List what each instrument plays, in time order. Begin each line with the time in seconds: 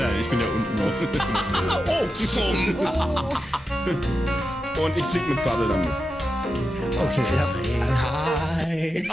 Already playing: grand piano F3 A#3 C#4 F4 C5, saxophone section G3 C#4 F4 A#4
0.04 upright bass D#2
0.29 saxophone section A#3 F4 G4 C5
0.40 upright bass C#2, kick, hi-hat pedal, ride
0.64 grand piano G3 A#3 C4 E4 G4, muted upright bass stroke, ride
0.77 upright bass C2, saxophone section G3 C4 E4 A#4, kick, ride
1.13 upright bass G1, saxophone section A#3 E4 G4 C5, kick, hi-hat pedal, ride
1.37 snare
1.49 upright bass F1, grand piano F3 G#3 C4 D#4 G4, saxophone section G#3 D#4 F4 A#4, kick, ride
1.86 upright bass G#1, saxophone section F3 C4 G#4, kick, hi-hat pedal, ride
1.90 saxophone section D#4
2.09 ride
2.21 upright bass A#1, saxophone section D4 A#4, kick, ride
2.26 saxophone section G#3 F4
2.45 grand piano F3 A#3 C4 D4 F4
2.58 upright bass C2, kick, hi-hat pedal, ride
2.82 ride
2.94 upright bass D#2, grand piano G3 A#3 C4 C#4 F4, kick, ride
3.30 upright bass C#2, kick, hi-hat pedal, ride
3.54 ride
3.66 upright bass C2, tenor saxophone C#4, kick, ride
3.91 tenor saxophone F3
4.02 upright bass A#1, grand piano G3 A#3 C4 C#4 F4, tenor saxophone A#3, kick, hi-hat pedal, ride
4.26 tenor saxophone C#4, ride
4.38 upright bass G#1, tenor saxophone C4, kick, ride
4.63 tenor saxophone C#4
4.74 upright bass F#1, tenor saxophone D#4, kick, hi-hat pedal, ride
4.98 grand piano F#3 A#3 C4 D#4 F4, tenor saxophone F4, muted upright bass stroke, ride
5.11 upright bass A#1, tenor saxophone F#4, kick, ride
5.37 tenor saxophone D#4
5.47 upright bass C#2, tenor saxophone F4, kick, snare, hi-hat pedal, ride
5.71 tenor saxophone D#4, kick, ride
5.83 upright bass D#2, tenor saxophone C#4, kick, ride
5.99 tenor saxophone D#4
6.10 tenor saxophone C#4
6.19 upright bass C2, tenor saxophone C4, kick, hi-hat pedal, ride
6.43 grand piano G3 A#3 C4 C#4 F4, tenor saxophone G#3, ride
6.55 upright bass A#1, kick, ride
6.60 tenor saxophone G3
6.79 grand piano G3 A#3 C4 C#4 F4, tenor saxophone A#3
6.92 upright bass C2, kick, hi-hat pedal, ride
6.97 tenor saxophone D#4
7.18 tenor saxophone C4
7.27 upright bass F2, tenor saxophone C#4, kick, ride
7.39 upright bass C#2
7.52 upright bass A#1, tenor saxophone F3
7.64 upright bass C#2, kick, hi-hat pedal, ride
7.68 tenor saxophone G#3
7.88 tenor saxophone C4, ride
8.00 upright bass D#2, kick, ride
8.05 tenor saxophone C#4
8.26 tenor saxophone A#3
8.36 upright bass F2, kick, hi-hat pedal, ride
8.60 grand piano F#3 A#3, snare, ride